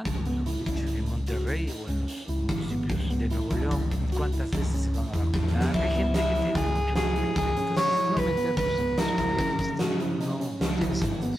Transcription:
<<
  \new Staff \with { instrumentName = "Soprano saxophone" } { \time 7/4 \key cis \dorian \tempo 4 = 148 r1. r4 | r1. r4 | e'4 e'4 gis'4 gis'4 gis'4 cis''4 b'4 | b'4 ais'2 r1 | }
  \new Staff \with { instrumentName = "Tine electric piano" } { \time 7/4 \key cis \dorian r8 b8 e'8 e'4 r8 fis'8 e'8 dis'8 cis'4 e'4 b8 | r8 b8 e'8 e'4 r8 fis'8 e'8 dis'8 cis'4 e'4 b8 | r8 b8 e'8 e'4 r8 fis'8 e'8 dis'8 cis'4 e'4 b8 | r8 b8 e'8 e'4 r8 fis'8 e'8 dis'8 cis'4 e'4 b8 | }
  \new Staff \with { instrumentName = "Analog synth bass" } { \clef bass \time 7/4 \key cis \dorian cis,4. cis,2. cis,8 r8 cis,8 gis,,4 | cis,4. cis,8 cis,8 cis,4. cis,4. e,8 e,4 | cis,2 cis,2 cis,8 r4. cis,8 r8 | cis,4. cis,8 cis8 cis2~ cis8 cis,8 cis,8 gis,,4 | }
  \new DrumStaff \with { instrumentName = "Drums" } \drummode { \time 7/4 <hh bd>8 hh8 hh8 <hh bd>8 hh8 hh8 hh8 hh8 hh8 hh8 hh8 hh8 <hh bd>8 hh8 | <hh bd>8 hh8 hh8 <hh bd>8 <hh bd>8 <hh bd>8 hh8 hh8 <hh bd>8 hh8 hh8 <hh bd>8 \tuplet 3/2 { <bd sn>8 sn8 sn8 } | <cymc bd>8 hh8 <hh sn>8 hh8 <hh bd>8 hh8 <hh sn>8 hh8 <hh bd>8 hh8 <hh sn>8 hh8 <hh bd>8 hh8 | <hh bd>8 hh8 <hh sn>8 <hh bd sn>8 <hh bd>8 <hh bd>8 <hh sn>8 hh8 hh8 hh8 <hh sn>8 <hh bd>8 <hh bd>8 hh8 | }
>>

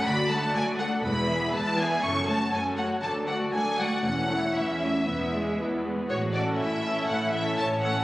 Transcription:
<<
  \new Staff \with { instrumentName = "Violin section" } { \time 4/4 \key a \major \tempo 4 = 121 b''8 a''8 gis''8 fis''8 b''4 a''8 gis''8 | cis'''8 a''8 gis''8 fis''8 a''8 fis''8 gis''8 fis''8 | fis''4 e''2 r4 | cis''8 d''8 e''4 fis''8 e''8 a''8 fis''8 | }
  \new Staff \with { instrumentName = "Violin section" } { \time 4/4 \key a \major <fis' d''>8 <a' fis''>8 <fis' d''>8 <a' fis''>8 b'8 <gis' e''>8 b'8 <gis' e''>8 | a'8 <fis' cis''>8 a'8 <fis' cis''>8 a'8 <fis' d''>8 a'8 <fis' d''>8 | <cis' a'>8 <e' cis''>8 e'8 cis'8 b8 gis8 b4 | fis'4 e'2 cis''4 | }
  \new Staff \with { instrumentName = "Viola section" } { \time 4/4 \key a \major <fis fis'>8 <a d'>8 <fis fis'>8 <a d'>8 <gis e'>8 <e b>8 <gis e'>8 <e b>8 | <fis cis'>8 a8 <fis cis'>8 a8 <fis d'>8 <a fis'>8 <fis d'>8 <a fis'>8 | <e cis'>8 <a e'>8 <e cis'>8 <a e'>8 <b e'>8 <gis gis'>8 <b e'>8 <gis gis'>8 | r8 <cis' a'>4 <cis' a'>4 <cis' a'>4 <cis' a'>8 | }
  \new Staff \with { instrumentName = "Cello section" } { \clef bass \time 4/4 \key a \major d,4 d,4 e,4 e,4 | fis,4 fis,4 d,4 d,4 | e,4 e,4 e,4 e,4 | a,4 a,4 a,4 a,4 | }
  \new Staff \with { instrumentName = "Double bass section" } { \clef bass \time 4/4 \key a \major d,4 r4 e,,4 r4 | fis,,4 r4 d,4 r4 | e,,4 r4 e,,4 r4 | a,,4 a,,4 a,,4 a,,4 | }
>>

